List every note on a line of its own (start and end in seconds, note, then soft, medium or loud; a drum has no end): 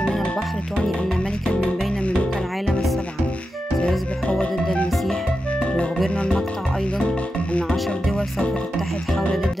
0.00 0.28 A1 loud
0.07 0.31 C4 medium
0.07 0.32 E4 medium
0.07 0.32 C5 medium
0.07 0.56 A5 medium
0.07 bombo rim medium
0.07 high conga medium
0.07 high timbale medium
0.07 short guiro medium
0.25 bombo rim medium
0.25 high timbale medium
0.25 short guiro medium
0.42 0.70 E2 medium
0.42 bombo rim medium
0.42 high conga soft
0.42 high timbale medium
0.42 long guiro medium
0.76 1.05 E2 medium
0.76 1.01 C4 medium
0.76 1.01 E4 medium
0.76 1.01 A4 medium
0.76 bombo low medium
0.76 bombo rim medium
0.76 high conga medium
0.76 high timbale medium
0.76 low timbale medium
0.76 short guiro medium
0.94 bombo rim medium
0.94 high timbale medium
0.94 short guiro medium
1.11 1.67 F1 medium
1.11 bombo low medium
1.11 bombo rim medium
1.11 high conga soft
1.11 high timbale medium
1.11 long guiro medium
1.45 1.70 C4 medium
1.45 1.70 F4 medium
1.45 1.71 A4 medium
1.45 bombo rim medium
1.45 high conga medium
1.45 high timbale medium
1.45 short guiro medium
1.63 bombo rim medium
1.63 high timbale medium
1.63 short guiro medium
1.80 2.08 C2 medium
1.80 bombo rim medium
1.80 high conga soft
1.80 high timbale medium
1.80 long guiro medium
2.15 2.43 C2 medium
2.15 2.39 C4 medium
2.15 2.39 F4 medium
2.15 2.40 A4 medium
2.15 bombo low medium
2.15 bombo rim medium
2.15 high conga medium
2.15 high timbale medium
2.15 low timbale medium
2.15 short guiro medium
2.33 bombo rim medium
2.33 high timbale medium
2.33 short guiro medium
2.67 2.80 C2 medium
2.67 2.78 C4 medium
2.67 2.78 E4 medium
2.67 2.78 G4 medium
2.67 bombo low loud
2.67 high conga medium
2.67 high timbale medium
2.67 long guiro medium
2.84 2.98 C2 medium
2.84 2.95 C4 medium
2.84 2.95 E4 medium
2.84 2.95 G4 medium
2.84 bombo low medium
2.84 high conga medium
2.84 high timbale medium
2.84 long guiro medium
3.19 3.32 C2 medium
3.19 3.30 C4 medium
3.19 3.30 E4 medium
3.19 3.30 G4 medium
3.19 bombo low medium
3.19 high conga medium
3.19 high timbale loud
3.19 long guiro medium
3.54 3.86 D5 medium
3.71 3.84 C2 medium
3.71 3.83 C4 medium
3.71 3.82 E4 medium
3.71 3.83 G4 medium
3.71 bombo low medium
3.71 high conga medium
3.71 high timbale medium
3.71 long guiro medium
3.88 4.44 C2 medium
3.88 3.96 C5 medium
3.88 bombo low medium
3.88 bombo rim medium
3.88 cowbell loud
3.88 high conga soft
3.88 long guiro medium
4.05 4.24 C5 medium
4.22 4.47 C4 medium
4.22 4.48 E4 medium
4.22 4.48 G4 medium
4.22 4.39 E5 medium
4.22 bombo rim medium
4.22 cowbell medium
4.22 high conga medium
4.22 short guiro medium
4.40 4.56 E5 medium
4.40 bombo rim medium
4.40 short guiro medium
4.57 4.85 E2 medium
4.57 4.74 E5 medium
4.57 bombo rim medium
4.57 cowbell medium
4.57 high conga soft
4.57 low conga medium
4.57 long guiro medium
4.75 4.83 G5 loud
4.92 5.20 G2 medium
4.92 5.17 C4 medium
4.92 5.17 E4 medium
4.92 5.17 G4 medium
4.92 5.00 F5 medium
4.92 bombo low medium
4.92 bombo rim medium
4.92 cowbell medium
4.92 high conga medium
4.92 short guiro medium
5.10 5.26 E5 loud
5.10 bombo rim medium
5.10 short guiro medium
5.27 5.83 C2 medium
5.27 5.35 E5 medium
5.27 bombo low medium
5.27 bombo rim medium
5.27 cowbell loud
5.27 high conga soft
5.27 long guiro medium
5.45 5.81 D5 medium
5.61 5.86 C4 medium
5.61 5.86 E4 medium
5.61 5.86 G4 medium
5.61 bombo rim medium
5.61 cowbell medium
5.61 high conga medium
5.61 short guiro medium
5.79 5.97 C5 medium
5.79 bombo rim medium
5.79 short guiro medium
5.96 6.24 E2 medium
5.96 6.45 C5 medium
5.96 bombo rim medium
5.96 cowbell medium
5.96 high conga soft
5.96 low conga medium
5.96 long guiro medium
6.30 6.59 G2 medium
6.30 6.55 C4 medium
6.30 6.55 E4 medium
6.30 6.55 A4 medium
6.30 bombo low medium
6.30 bombo rim medium
6.30 cowbell medium
6.30 high conga medium
6.30 short guiro medium
6.48 bombo rim medium
6.48 short guiro medium
6.65 7.21 C2 medium
6.65 bombo low medium
6.65 bombo rim medium
6.65 cowbell loud
6.65 high conga soft
6.65 long guiro medium
7.00 7.24 C4 medium
7.00 7.24 E4 medium
7.00 7.25 A4 loud
7.00 bombo rim medium
7.00 cowbell medium
7.00 high conga medium
7.00 short guiro medium
7.17 bombo rim medium
7.17 short guiro medium
7.35 7.63 E2 medium
7.35 bombo rim medium
7.35 cowbell medium
7.35 high conga soft
7.35 low conga medium
7.35 long guiro medium
7.69 7.97 G2 medium
7.69 7.94 C4 medium
7.69 7.94 E4 medium
7.69 7.94 G4 loud
7.69 bombo low medium
7.69 bombo rim medium
7.69 cowbell medium
7.69 high conga medium
7.69 short guiro medium
7.87 bombo rim medium
7.87 short guiro medium
8.04 8.60 C2 medium
8.04 bombo low medium
8.04 bombo rim medium
8.04 cowbell loud
8.04 high conga soft
8.04 low conga medium
8.04 long guiro medium
8.39 8.63 C4 medium
8.39 8.64 E4 medium
8.39 8.64 A4 medium
8.39 bombo rim medium
8.39 cowbell medium
8.39 high conga medium
8.39 short guiro medium
8.56 bombo rim medium
8.56 short guiro medium
8.73 9.02 E2 medium
8.73 bombo rim medium
8.73 cowbell medium
8.73 high conga soft
8.73 low conga medium
8.73 high timbale medium
8.73 long guiro medium
8.91 high timbale medium
9.08 9.36 E2 medium
9.08 9.33 C4 medium
9.08 9.33 E4 medium
9.08 9.33 G4 medium
9.08 9.41 D5 medium
9.08 bombo low medium
9.08 bombo rim medium
9.08 cowbell medium
9.08 high conga medium
9.08 short guiro medium
9.26 bombo rim medium
9.26 low timbale medium
9.26 short guiro medium
9.43 9.53 A1 medium
9.43 9.52 C5 medium
9.43 bombo low medium
9.43 bombo rim medium
9.43 cowbell loud
9.43 high conga soft
9.43 long guiro medium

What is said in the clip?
من البحر تعني أن ملكا من بين ملوك العالم السبعة. سيصبح هو ضد المسيح ويخبرنا المقطع أيضا أن عشر دول سوف تتحد حول ضد